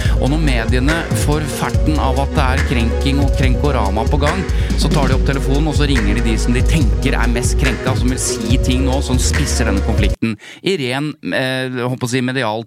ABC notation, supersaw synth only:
X:1
M:4/4
L:1/16
Q:"Swing 16ths" 1/4=142
K:G#m
V:1 name="Supersaw synth"
[A,FG^B^e]3 [A,FGBg]4 [A,FGBe]3 [A,FGBf]3 [A,FGBe]3 | [B,FGcf]3 [B,FGca]4 [B,FGcf]3 [B,FGcg]3 [B,FGcf]3 | [B,FGcf]3 [B,FGca]4 [B,FGcf]3 z [B,FGcg] [B,FGca]4 | [B,FGAd]3 [B,FGAg]4 [B,FGAd]3 [B,FGAf]3 [B,FGAd]3 |
[B,FGAd]3 [B,FGAg]4 [B,FGAd]3 [B,FGAf]3 [B,^EAcd]3 | [B,^EAcd]3 [B,EAcg]4 [B,EAcd]3 [B,EAc^e]3 [B,EAcd]3 |]